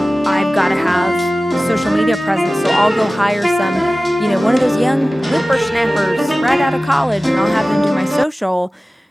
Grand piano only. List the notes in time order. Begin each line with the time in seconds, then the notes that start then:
Already playing: D3 G3 C4 F4
0.55 A3 D4 D#4 G4
1.50 C3 F3 A#3 D#4
2.46 D3 G3 C4 F4
2.97 F3 A#3 D#4 A4
3.61 D3 G3 C4 F4
4.36 D3 G3 C4 F4
4.69 D#3 A3 D4 G4
5.01 D3 G3 C4 G4
5.84 D#3 A3 D4 G4
6.16 D3 G3 C4 G4
7.23 C#3 F#3 B3 E4
7.43 D3 G3 C4 F4
7.74 D#3 A3 D4 G4
8.18 D3 G3 C4 F4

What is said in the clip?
I've got to have social media presence. So I'll go hire some, you know, one of those young whippersnappers right out of college and I'll have them do my social.